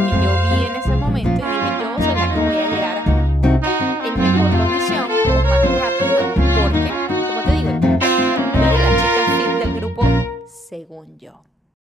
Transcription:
Already playing: C5 F5
0.12 F2 C3 F3 G#3 C4 G#4
0.49 F3 G#3 C4 G#4
0.85 C2 F3 G#3 C4 G#4
1.04 A#1 F3 G#3 C4 G#4
1.23 A#1 A#2 F3 A#3 C#4 F4
1.42 C#4 F4
1.61 F3 A#3 C#4 F4
1.80 A#3 C#4
1.97 F2 F3 A#3 C#4 D#4 F4
2.15 F3 A#3 C#4 F4
2.26 C#4 F4
2.32 D#2 D#3 A#3 D#4
2.36 D#4 F#4
2.71 D#3 A#3 D#4 F#4
3.06 C#2 D#3 A#3 D#4 F#4
3.42 C2 C3 D#3 C4 D#4 F#4
3.62 D#4 F#4
3.79 D#3 C4 D#4 F#4
4.00 C4 D#4
4.16 F#2 D#3 C4 D#4 F4 F#4
4.35 D#3 C4 D#4 F#4
4.51 F2 C3 F3 A3 C4 F4
4.88 F3 A3 C4 F4
5.08 F4 A4
5.25 C2 F3 A3 C4 F4 A4 C5
5.44 A#4 C#5
5.62 A#1 A#2 F3 C4 C#4 F4 C5
5.99 F3 C4 C#4 F4 A#4 C#5
6.18 F3 C4 C#4 F4 F#4 A#4
6.36 C#2 F3 C4 C#4 F4
6.55 F3 C4 C#4 F4
6.72 D#2 D#3 A#3 D#4 F#4
6.89 C#4 F4
7.09 D#3 A#3 D#4 F#4
7.44 D#2 D#3 A#3 D#4 F#4
7.64 D#3 A#3 D#4 F#4
7.82 F2 C3 D#3 A3 C4 F4
8.01 C4 F4
8.17 D#3 A3 C4 F4
8.36 D#3 A3 A#3 C4 C#4 F4
8.54 C2 D#3 A3 C4 D#4 F4
8.72 F4 A#4
8.90 A#1 A#2 F3 A#3 C#4 F4
9.27 F3 A#3 C#4 F4
9.45 F3 A#3 C#4 F4
9.64 F2 F3 A#3 C#4 F4
9.99 A#1 A#2 F3 A#3 C#4 F4 A#4

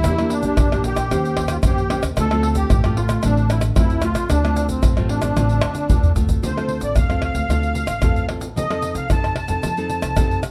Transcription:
Already playing: E4
0.04 E2 E3 A#3 D4 G4, pandeiro, tamborim, shaker, surdo
0.18 A#3 D4 G4, pandeiro, tamborim, shaker
0.30 D4, pandeiro, shaker
0.43 A#3 D4 G4, pandeiro, shaker, surdo
0.57 A#2 E3, pandeiro, tamborim, shaker, surdo
0.72 A#2 A#3 D4 G4, pandeiro, tamborim, shaker
0.84 G4, pandeiro, shaker, surdo
0.96 pandeiro, tamborim, shaker, surdo
1.11 D#2 D#3 C#4 G4 C5, pandeiro, tamborim, shaker, surdo
1.25 pandeiro, shaker
1.37 pandeiro, tamborim, surdo
1.48 F4, pandeiro, tamborim, shaker
1.63 D#2 A#2 C#4 G4 C5, pandeiro, tamborim, shaker, surdo
1.78 pandeiro, shaker
1.90 C#4 G4 C5, pandeiro, tamborim
2.03 D#2, pandeiro, tamborim, shaker, surdo
2.17 D2 D3 A3 C4 F4 A4, pandeiro, tamborim, shaker, surdo
2.31 A3 C4 F4, pandeiro, tamborim, shaker
2.43 pandeiro
2.55 G4, pandeiro, shaker, surdo
2.70 A1 A2, pandeiro, tamborim, shaker, surdo
2.84 A1 A3 C4 F4, pandeiro, tamborim, shaker
2.97 F4, pandeiro, surdo
3.09 pandeiro, tamborim, shaker, surdo
3.23 A1 D3 A3 C4 D4 F4, pandeiro, tamborim, shaker, surdo
3.37 pandeiro, shaker
3.49 E4, pandeiro, tamborim, shaker, surdo
3.61 pandeiro, tamborim, shaker
3.76 D2 A2 A3 C4 E4 F4, pandeiro, tamborim, shaker, surdo
3.90 pandeiro, shaker
4.02 A3 C4 F4, pandeiro, tamborim, shaker
4.15 A1, pandeiro, tamborim, shaker, surdo
4.29 D2 D3 D4, pandeiro, tamborim, shaker, surdo
4.44 A3 C4 F4, pandeiro, tamborim, shaker
4.56 pandeiro, shaker
4.69 C4, pandeiro, shaker, surdo
4.83 A1 A2, pandeiro, tamborim, shaker, surdo
4.97 A1 A3 C4 F4, pandeiro, tamborim, shaker
5.09 D4, pandeiro, surdo
5.22 A3 C4 F4, pandeiro, tamborim, shaker, surdo
5.36 A1 D3 A3 C4 F4, pandeiro, tamborim, shaker, surdo
5.49 pandeiro, shaker
5.62 F2, pandeiro, tamborim, shaker, surdo
5.75 pandeiro, shaker
5.90 E2 A2 A3 C4 F4, surdo, pandeiro, shaker
6.03 surdo, pandeiro, shaker
6.15 D2 A3 C4 F4, pandeiro, shaker, surdo
6.29 pandeiro, shaker, surdo
6.42 D2 D3 C4 F4 A4 C5, pandeiro, shaker, surdo
6.56 C4 F4 A4, pandeiro, tamborim, shaker
6.69 pandeiro
6.81 A1 D5, pandeiro, shaker
6.96 D2 A2 F5, pandeiro, tamborim, shaker, surdo
7.10 C4 F4 A4, pandeiro, tamborim, shaker
7.22 F5, pandeiro, tamborim
7.34 D2, pandeiro, shaker
7.49 D2 D3 C4 F4 A4, pandeiro, tamborim, shaker, surdo
7.63 pandeiro, shaker
7.75 pandeiro, shaker
7.87 A1, pandeiro, tamborim, shaker
8.02 E2 A2 C4 F4 A4, pandeiro, tamborim, shaker, surdo
8.16 pandeiro, shaker
8.29 C4 F4 A4, pandeiro, tamborim
8.41 pandeiro, shaker
8.56 F2 F3 C4 D#4 A4 D#5, pandeiro, shaker, surdo
8.70 C4 D#4 A4, pandeiro, tamborim, shaker
8.82 pandeiro, shaker
8.95 C2 F5, pandeiro, shaker
9.10 F2 C3 C4 D#4 A4 A5, pandeiro, tamborim, shaker, surdo
9.24 pandeiro, tamborim, shaker
9.36 A5, pandeiro, tamborim
9.48 F2 C4 D#4 A4, pandeiro, shaker
9.63 F2 F3, pandeiro, tamborim, shaker, surdo
9.77 C4 D#4 A4, pandeiro, shaker
9.90 pandeiro, shaker
10.02 C2, pandeiro, tamborim, shaker
10.16 F2 C3 C4 D#4 A4, pandeiro, tamborim, shaker, surdo
10.31 pandeiro, shaker
10.43 pandeiro, tamborim, shaker

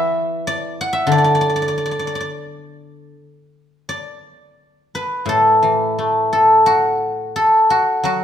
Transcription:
Already playing: E3 D5 E5 F#5
0.47 D5
0.81 F#5
0.93 E5
1.07 D3
1.12 D5
1.18 D5
1.24 D5
1.35 D5
1.41 D5
1.50 D5
1.56 D5
1.62 D5
1.68 D5
1.78 D5
1.86 D5
1.91 D5
1.99 D5
2.07 D5
2.15 D5
2.20 D5
3.89 D5
4.95 B4
5.26 A2 A4
5.63 E3
5.99 A3
6.33 A4
6.66 F#4
7.36 A4
7.70 F#4
8.04 F#3 F#4

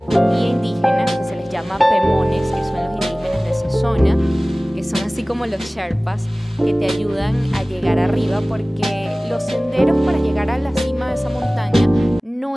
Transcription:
Already playing: A#3 C4 G4 C5 F5 A5
0.08 A1 F3 A3, brush sweep, snare
0.12 C#4 G4 C#5 F5
0.16 C5
0.84 C5 C#5 G5
1.07 brush sweep, snare, hi-hat pedal
1.74 muted upright bass stroke
1.80 C5 C#5 A5
2.03 F1 G3 D#4 A4, brush sweep
2.53 G5
2.77 F5
2.98 D#5, brush sweep, snare, hi-hat pedal
3.24 C#5
3.33 A1
3.50 C5
3.65 C2
3.74 A4
3.96 D2 F3 C4 E4, brush sweep
4.01 G4
4.95 brush sweep, snare, hi-hat pedal
5.59 snare
5.90 A1, brush sweep
6.59 D4 F4 A4
6.88 brush sweep, snare, hi-hat pedal
7.20 C2
7.52 G1, snare
7.82 A1 G3 C4 D#4, brush sweep
7.87 A4
8.82 G5, brush sweep, snare, hi-hat pedal
9.06 D#5
9.30 D5
9.48 snare
9.53 C5
9.76 D2 F#3 C4 D4, brush sweep
9.81 A4
10.75 C5, brush sweep, snare, hi-hat pedal
11.08 C2 D5
11.42 A1 F#5
11.73 G1 F3 A#3 D4 G4, brush sweep, snare

